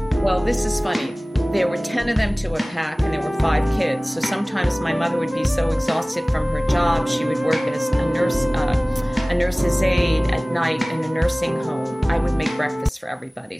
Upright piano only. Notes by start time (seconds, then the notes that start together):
Already playing: B2 C3 G3 A3 B3 D4 E4
0.11 D3 F3 G#3 B3 E4
1.34 D3 F3 G#3 B3 E4
1.56 D3 F3 G#3 B3 E4
2.98 D3 F3 G#3 B3 E4
3.39 C3 G3 A3 B3 D4
4.61 C3 G3 A3 B3 D4
4.85 C3 G3 A3 B3 D4
6.68 B2 C3 G3 A3 D4
7.92 C3 G3 A3 B3 D4
8.15 B2 C3 G3 A3 E4
8.75 G5
9.16 E5
9.56 B2 C3 G3 A3 E4 D5
9.97 B2 C3 G3 A3 E4
11.44 C3 G3 A3 B3 G4
12.02 C3 G3 A3 B3 E4